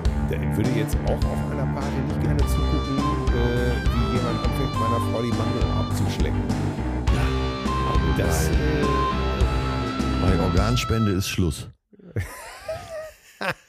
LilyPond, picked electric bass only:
\new Staff \with { instrumentName = "Picked electric bass" } { \clef bass \time 4/4 \key c \mixolydian \tempo 4 = 103 d,8 d,8 d8 d,8 d,8 d,8 d,8 d,8 | c,4 c,8 c,8 c,8 c,8 a,,8 g,,8 | g,,4 g,,8 g,,8 g,,8 g,,8 g,,8 b,,8 | c,4 c,8 c,8 c,8 c,8 c,8 c,8 |
c,4 c,8 e,8 r2 | }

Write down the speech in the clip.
würde jetzt auch auf einer Party nicht gerne zugucken, äh, wie jemand anfängt, meiner Frau die Mandeln abzuschlecken. Ja, also das, bei, äh, äh, bei Organspende ist Schluss.